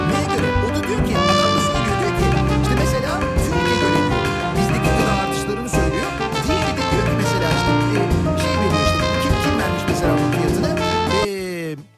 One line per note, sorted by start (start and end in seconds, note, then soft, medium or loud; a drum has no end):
0.00 0.49 G2 medium
0.09 0.22 D3 medium
0.09 0.22 D4 medium
0.09 0.22 D5 medium
0.09 high conga soft
0.09 high timbale medium
0.13 0.19 G4 medium
0.23 0.36 G3 medium
0.23 0.37 G4 medium
0.23 0.37 G5 medium
0.23 high conga soft
0.28 0.34 G4 medium
0.38 0.64 B3 medium
0.38 0.64 B4 medium
0.38 0.68 B4 medium
0.38 0.64 B5 medium
0.38 high conga loud
0.38 high timbale medium
0.38 low timbale medium
0.38 claves medium
0.53 0.96 G2 medium
0.53 high conga soft
0.69 0.81 D4 medium
0.69 0.81 D5 medium
0.69 0.82 D6 medium
0.69 high conga soft
0.69 high timbale medium
0.83 1.08 B3 medium
0.83 1.09 B4 medium
0.83 1.09 B5 medium
0.83 high conga soft
0.83 high timbale medium
0.83 claves medium
0.98 1.68 G2 medium
0.98 high conga medium
0.98 low timbale medium
1.13 1.38 F3 medium
1.13 1.38 F4 medium
1.13 1.70 D5 loud
1.13 1.39 F5 medium
1.13 high conga medium
1.28 high conga soft
1.28 high timbale loud
1.28 claves medium
1.28 maracas medium
1.43 1.68 D3 medium
1.43 1.68 D4 medium
1.43 1.68 D5 medium
1.43 high conga soft
1.43 high timbale medium
1.43 maracas soft
1.58 high conga medium
1.58 low timbale medium
1.58 maracas medium
1.73 2.15 B2 medium
1.73 1.98 G3 medium
1.73 1.88 F4 medium
1.73 1.98 G4 medium
1.73 1.98 G5 medium
1.73 high conga soft
1.73 maracas soft
1.88 2.05 G4 medium
1.88 high conga soft
1.88 low conga medium
1.88 high timbale medium
1.88 claves medium
1.88 maracas medium
2.02 2.27 F3 medium
2.02 2.27 F4 medium
2.02 2.18 F4 medium
2.02 2.28 F5 medium
2.02 high conga soft
2.02 high timbale medium
2.02 maracas soft
2.17 2.87 C2 medium
2.17 2.33 G4 medium
2.17 high conga medium
2.17 low timbale medium
2.17 maracas medium
2.32 2.45 D4 medium
2.32 2.41 G4 medium
2.32 2.45 D5 medium
2.32 2.46 D6 medium
2.32 high conga medium
2.32 high timbale medium
2.32 claves medium
2.32 maracas soft
2.47 2.60 D3 medium
2.47 2.60 D4 medium
2.47 2.56 G#4 medium
2.47 2.60 D5 medium
2.47 high conga soft
2.47 high timbale medium
2.47 maracas medium
2.63 2.75 G3 medium
2.63 2.75 G4 medium
2.63 2.78 G#4 medium
2.63 2.75 G5 medium
2.63 high conga soft
2.63 maracas soft
2.77 3.02 C4 medium
2.77 3.02 C5 medium
2.77 3.06 C5 medium
2.77 3.02 C6 medium
2.77 high conga medium
2.77 high timbale medium
2.77 low timbale medium
2.77 claves medium
2.77 maracas medium
2.92 3.20 G2 medium
2.92 high conga soft
2.92 maracas soft
3.07 3.19 D4 medium
3.07 3.19 D5 medium
3.07 3.20 D6 medium
3.07 high conga soft
3.07 high timbale medium
3.07 maracas medium
3.21 3.36 F2 medium
3.21 3.46 C4 medium
3.21 3.46 C5 medium
3.21 3.46 C6 medium
3.21 high conga soft
3.21 high timbale medium
3.21 claves medium
3.21 maracas soft
3.36 4.06 G2 loud
3.36 high conga medium
3.36 low timbale medium
3.36 maracas medium
3.51 3.76 F3 medium
3.51 3.76 F4 medium
3.51 4.07 B4 loud
3.51 3.76 F5 medium
3.51 high conga medium
3.51 maracas soft
3.66 high conga soft
3.66 high timbale medium
3.66 claves medium
3.66 maracas medium
3.80 4.05 D3 medium
3.80 4.05 D4 medium
3.80 4.06 D5 medium
3.80 high conga soft
3.80 high timbale medium
3.80 maracas soft
3.95 high conga loud
3.95 low timbale medium
3.95 maracas medium
4.10 4.52 D2 medium
4.10 4.35 G3 medium
4.10 4.52 F4 medium
4.10 4.35 G4 medium
4.10 4.35 G5 medium
4.10 high conga soft
4.10 maracas soft
4.25 high conga soft
4.25 low conga medium
4.25 high timbale medium
4.25 claves medium
4.25 maracas medium
4.39 4.65 F3 medium
4.39 4.65 F4 medium
4.39 4.65 F5 medium
4.39 high conga soft
4.39 high timbale medium
4.39 maracas soft
4.54 4.83 C2 medium
4.54 4.70 G4 medium
4.54 high conga medium
4.54 low timbale medium
4.54 maracas medium
4.69 4.82 D#4 medium
4.69 5.70 G4 medium
4.69 4.82 D#5 medium
4.69 4.82 D#6 medium
4.69 high conga medium
4.69 high timbale medium
4.69 claves medium
4.69 maracas soft
4.84 4.96 C2 medium
4.84 4.94 D#4 loud
4.84 4.94 G4 medium
4.84 4.94 C5 medium
4.84 high conga loud
4.84 high timbale medium
4.84 claves loud
4.84 maracas loud
4.99 5.11 C2 loud
4.99 5.09 D#4 medium
4.99 5.09 G4 loud
4.99 5.09 C5 medium
4.99 high conga medium
4.99 high timbale loud
4.99 claves medium
4.99 maracas loud
5.73 5.85 C2 medium
5.73 5.83 D#4 loud
5.73 5.83 G4 medium
5.73 5.83 C5 loud
5.73 high conga loud
5.73 high timbale medium
5.73 claves medium
5.73 maracas loud
5.91 6.04 C5 loud
6.03 6.18 F4 medium
6.03 high conga soft
6.03 high timbale medium
6.03 claves medium
6.03 maracas medium
6.18 6.43 A3 medium
6.18 6.26 G4 medium
6.18 6.43 A4 medium
6.18 6.43 A5 medium
6.18 high conga soft
6.18 high timbale medium
6.18 maracas soft
6.32 6.41 A4 medium
6.32 high conga medium
6.32 low timbale medium
6.32 maracas medium
6.47 6.89 F2 medium
6.47 6.72 D#4 medium
6.47 6.62 A4 medium
6.47 6.72 D#5 medium
6.47 6.73 D#6 medium
6.47 high conga soft
6.47 maracas soft
6.62 6.70 G4 medium
6.62 high conga soft
6.62 low conga medium
6.62 high timbale medium
6.62 claves medium
6.62 maracas medium
6.77 7.02 C4 medium
6.77 7.06 A4 medium
6.77 7.02 C5 medium
6.77 7.03 C6 medium
6.77 high conga soft
6.77 high timbale medium
6.77 maracas soft
6.91 7.61 A#1 medium
6.91 high conga medium
6.91 low timbale medium
6.91 maracas medium
7.06 7.19 D4 medium
7.06 7.19 D5 medium
7.06 7.20 D6 medium
7.06 high conga medium
7.06 high timbale medium
7.06 claves medium
7.06 maracas soft
7.21 7.47 D3 medium
7.21 7.47 D4 medium
7.21 7.37 A#4 loud
7.21 7.47 D5 medium
7.21 high conga soft
7.21 high timbale medium
7.21 maracas medium
7.37 7.94 A#4 loud
7.37 high conga soft
7.37 maracas soft
7.51 7.64 F3 medium
7.51 7.64 F4 medium
7.51 7.65 F5 medium
7.51 high conga loud
7.51 high timbale medium
7.51 low timbale medium
7.51 claves medium
7.51 maracas medium
7.66 8.08 A#2 medium
7.66 7.91 D3 medium
7.66 7.91 D4 medium
7.66 7.91 D5 medium
7.66 high conga soft
7.66 maracas soft
7.81 high conga soft
7.81 high timbale medium
7.81 maracas medium
7.95 8.21 F3 medium
7.95 8.21 F4 medium
7.95 8.21 F5 medium
7.95 high conga soft
7.95 high timbale loud
7.95 claves medium
7.95 maracas soft
8.10 8.79 F2 medium
8.10 high conga medium
8.10 low timbale medium
8.10 maracas medium
8.25 8.50 D#4 medium
8.25 8.50 D#5 medium
8.25 8.50 D#6 medium
8.25 high conga medium
8.25 maracas soft
8.39 8.69 C5 medium
8.39 high conga soft
8.39 high timbale medium
8.39 claves medium
8.39 maracas medium
8.54 8.80 G#3 medium
8.54 8.80 G#4 medium
8.54 8.80 G#5 medium
8.54 high conga soft
8.54 high timbale medium
8.54 maracas soft
8.69 8.99 D#5 loud
8.69 high conga loud
8.69 low timbale medium
8.69 maracas medium
8.85 9.26 F2 medium
8.85 9.09 D#4 medium
8.85 9.10 D#5 medium
8.85 9.10 D#6 medium
8.85 high conga soft
8.85 maracas soft
8.99 9.28 C5 loud
8.99 high conga soft
8.99 low conga medium
8.99 high timbale medium
8.99 claves medium
8.99 maracas medium
9.14 9.39 C4 medium
9.14 9.39 C5 medium
9.14 9.39 C6 medium
9.14 high conga soft
9.14 high timbale medium
9.14 maracas soft
9.29 9.98 G2 medium
9.29 9.61 G#4 loud
9.29 high conga medium
9.29 low timbale medium
9.29 maracas medium
9.44 9.57 D4 medium
9.44 9.57 D5 medium
9.44 9.57 D6 medium
9.44 high conga medium
9.44 high timbale medium
9.44 claves medium
9.44 maracas soft
9.59 9.84 D3 medium
9.59 9.84 D4 medium
9.59 9.89 F4 medium
9.59 9.84 D5 medium
9.59 high conga soft
9.59 high timbale medium
9.59 maracas medium
9.74 high conga soft
9.74 maracas soft
9.88 10.01 F3 medium
9.88 10.01 F4 medium
9.88 10.01 F5 medium
9.88 high conga loud
9.88 high timbale medium
9.88 low timbale medium
9.88 claves medium
9.88 maracas medium
10.03 10.44 B2 medium
10.03 10.28 D3 medium
10.03 10.28 D4 medium
10.03 10.45 G4 medium
10.03 10.28 D5 medium
10.03 high conga soft
10.03 maracas soft
10.17 high conga soft
10.17 high timbale medium
10.17 maracas medium
10.32 10.57 F3 medium
10.32 10.58 F4 medium
10.32 10.58 F5 medium
10.32 high conga soft
10.32 high timbale loud
10.32 claves medium
10.32 maracas soft
10.47 11.16 F2 medium
10.47 high conga medium
10.47 low timbale medium
10.47 maracas medium
10.62 10.87 D#4 medium
10.62 10.87 D#5 medium
10.62 10.87 D#6 medium
10.62 high conga medium
10.62 maracas soft
10.77 11.06 A4 loud
10.77 high conga soft
10.77 high timbale medium
10.77 claves medium
10.77 maracas medium
10.91 11.16 A3 medium
10.91 11.17 A4 medium
10.91 11.17 A5 medium
10.91 high conga soft
10.91 high timbale medium
10.91 maracas soft
11.06 11.25 C5 loud
11.06 high conga medium
11.06 low timbale medium
11.06 maracas medium